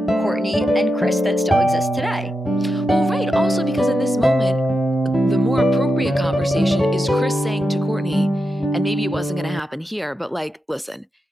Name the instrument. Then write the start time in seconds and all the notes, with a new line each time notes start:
nylon-string guitar
Already playing: F#3 D4
0.08 A3 C5 E5
0.54 A3 D4 D5
0.61 C5
0.68 B4 D5
1.01 F#3 A4 C5
1.51 B2 D5 G5
1.98 B3
2.45 G3 D4
2.89 G3 D5 F#5
3.33 G3 D4 C5 E5
3.78 B3 B4 D5
4.23 C3 C5 E5
4.69 C4
5.14 G3 E4
5.58 G3 B4 D5
6.06 C#3 C#5
6.15 D5
6.24 C#5
6.33 D5
6.41 C#5
6.51 D5
6.56 G3 E4
6.62 C#5
6.71 D5
6.79 A4 C#5
7.08 D3 G4 B4
7.61 G3
8.12 G3 D4
8.63 D4
9.14 D3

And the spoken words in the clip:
Kourtney and Kris that still exist today. Well, right. Also, because in this moment, the more appropriate conversation is Kris saying to Kourtney, and maybe it wasn't going to happen here, but like, listen,